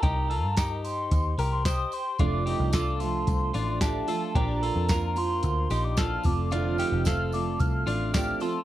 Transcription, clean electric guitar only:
X:1
M:4/4
L:1/8
Q:1/4=111
K:Fmix
V:1 name="Clean electric guitar"
[EG] [FA] [EG]3 [GB] [Gc]2 | [DF] [EG] [FA]3 [DF] [DG] [FA] | [DG] [FA] [FB]3 [EG] [FA]2 | [DF] [EG] [FA]3 [DF] [DG] [FA] |]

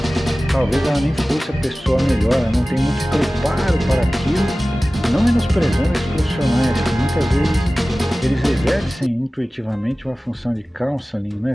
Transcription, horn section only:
X:1
M:4/4
L:1/8
Q:1/4=132
K:Fdor
V:1 name="Horn section"
z3 [DEG] z4 | z [EFA] z [EFA]4- [EFA]- | [EFA] [EFA] z [EFA] z4 | z [EFA] z [EFA]4- [EFA]- |
[EFA] [EFA] z [EFA] z4 |]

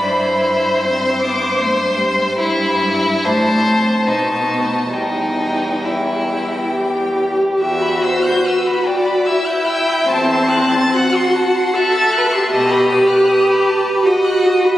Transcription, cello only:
X:1
M:3/4
L:1/16
Q:1/4=74
K:Clyd
V:1 name="Cello" clef=bass
G,,12 | [K:Em] G,,4 A,,4 B,,4 | E,,8- E,,3 z | E,,4 z8 |
E,,4 z8 | B,,4 z8 |]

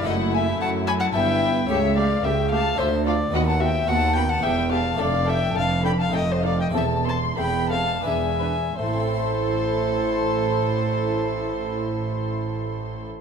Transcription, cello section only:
X:1
M:3/4
L:1/8
Q:1/4=103
K:Am
V:1 name="Cello section" clef=bass
^F,,2 ^F,2 G,,2 | ^C,,2 C,,2 D,,2 | ^D,,2 D,,2 E,,2 | F,,2 F,,2 F,,2 |
E,,2 E,,2 E,,2 | A,,6- | A,,6 |]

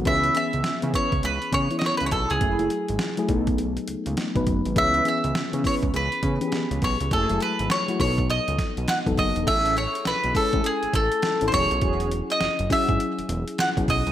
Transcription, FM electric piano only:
X:1
M:4/4
L:1/16
Q:"Swing 16ths" 1/4=102
K:C#m
V:1 name="FM electric piano"
[E,B,CG] z [E,B,CG]2 z [E,B,CG]4 z [E,B,CG] [E,B,CE]4 z | z [F,A,EG]3 z [F,A,EG] [F,A,B,D]6 z [F,B,DB]2 z | [E,B,CG] z [E,B,CG]2 z [E,B,CG]4 z [E,B,CG] [E,B,C=G^G]4 z | z [F,G,A,EG]3 z [F,A,EF] [F,B,DA]6 z [F,B,DA]2 z |
[CEGA]4 z2 [G,CEA] [CEGA]4 z2 [G,CEA] [F,CE=G^G]2- | [F,CE=G^G]4 z2 [F,CEG] [F,CEG]4 z2 [F,CEG]2 z |]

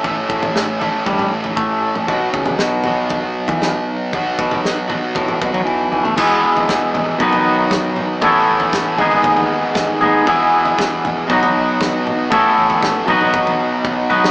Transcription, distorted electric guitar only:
X:1
M:4/4
L:1/8
Q:1/4=117
K:Bmix
V:1 name="Distorted electric guitar"
[A,,A,CEA]3 [A,,A,CEA]4- [A,,A,CEA] | [B,,F,B,F]3 [B,,F,B,F]4- [B,,F,B,F] | [B,,F,B,F]3 [B,,F,B,F]4- [B,,F,B,F] | [E,,B,,E,G,B,G]4 [B,,F,B,DF]4 |
[A,,E,A,CA]3 [G,,D,G,B,DG]4- [G,,D,G,B,DG] | [E,,B,,E,B,EG]4 [B,,F,B,DF]4 | [A,,E,A,CA]3 [B,,F,B,DF]4- [B,,F,B,DF] |]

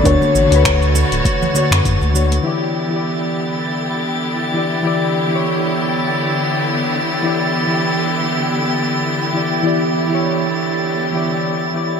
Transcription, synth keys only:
X:1
M:4/4
L:1/16
Q:"Swing 16ths" 1/4=100
K:Edor
V:1 name="Synth keys"
[D,DFc]3 [D,DFB]6- [D,DFB] [D,DFc]4 [D,DFc]2 | [E,EGd]3 [E,EGd]8- [E,EGd]3 [E,EGd]2 | [E,EGd]3 [E,EGc]12- [E,EGc] | [E,EGd]3 [E,EGd]8- [E,EGd]3 [E,EGd]2 |
[E,EGd]3 [E,EGc]6- [E,EGc] [E,EGd]4 [E,EGd]2 |]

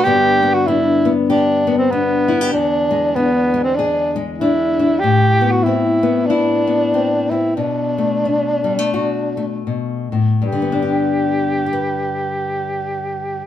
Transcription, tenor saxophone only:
X:1
M:4/4
L:1/16
Q:"Swing" 1/4=94
K:G
V:1 name="Tenor saxophone"
G3 F E4 D3 C B,4 | D4 B,3 C D2 z2 E4 | G3 F E4 D6 E2 | D12 z4 |
G16 |]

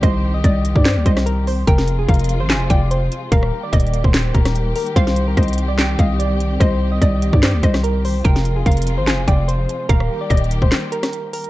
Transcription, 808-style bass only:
X:1
M:4/4
L:1/16
Q:1/4=146
K:Cm
V:1 name="808-style bass" clef=bass
C,,4 C,,3 G,,2 D,, C,,6 | F,,,4 F,,,3 A,,,3/2 F,,,3/2 F,,,4 z2 | E,,,2 z2 E,,,3 E,,,3 E,,,4 z2 | C,,4 C,,6 C,,6 |
C,,4 C,,3 G,,2 D,, C,,6 | F,,,4 F,,,3 A,,,3/2 F,,,3/2 F,,,4 z2 | E,,,2 z2 E,,,3 E,,, z8 |]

